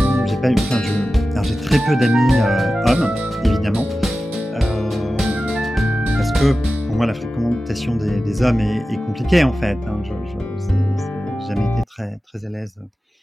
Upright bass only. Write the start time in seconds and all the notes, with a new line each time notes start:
0.00 G1
1.14 D2
1.43 D2
2.30 A1
3.45 E2
3.75 E2
4.61 D2
5.77 A1
6.06 A1
6.35 C2
6.64 D2
6.93 D2
8.08 A1
8.37 A1
9.24 C2
10.40 G2
10.69 G2
11.56 A#1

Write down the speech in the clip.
j'ai pas eu enfin je j'ai très peu d'amis euh, hommes évidemment parce que pour moi la fréquentation des, hommes est, compliquée en fait hein, je, je jamais été très très à l'aise